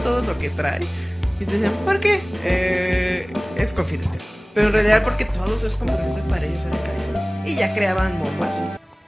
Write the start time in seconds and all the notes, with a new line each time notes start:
Already playing: C2 F3 A#3 C4 G4
0.22 snare
0.40 F2, open hi-hat
0.82 open hi-hat
1.23 kick, open hi-hat
1.48 snare
1.64 F3 A#3 C4 A4, snare, open hi-hat, tabla na
2.09 open hi-hat
2.33 snare
2.46 F3 A#3, open hi-hat
2.50 C4, kick
2.54 G4
2.75 closed hi-hat
2.93 kick, open hi-hat
3.35 snare, open hi-hat, tabla na
3.59 kick
3.77 F2, open hi-hat
4.02 closed hi-hat
4.20 open hi-hat
4.62 G1, snare, open hi-hat
4.87 snare
5.04 open hi-hat, tabla na
5.28 G1
5.46 snare, open hi-hat
5.71 closed hi-hat
5.84 D2 F3 G3 C4 G4, kick, open hi-hat
5.88 E3 G4 E5
6.30 kick, open hi-hat
6.55 closed hi-hat
6.72 snare, open hi-hat, tabla na
6.98 snare
7.15 G2 F5, open hi-hat
7.57 E5, open hi-hat
7.98 kick, open hi-hat
8.24 snare
8.39 F3 C4 E4 G5, snare, open hi-hat, tabla na
8.44 A4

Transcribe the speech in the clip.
todo lo que trae. Y te decían, ¿por qué? Eh, es confidencial. Pero en realidad porque todos esos componentes para ellos eran carísimos. Y ya creaban bombas y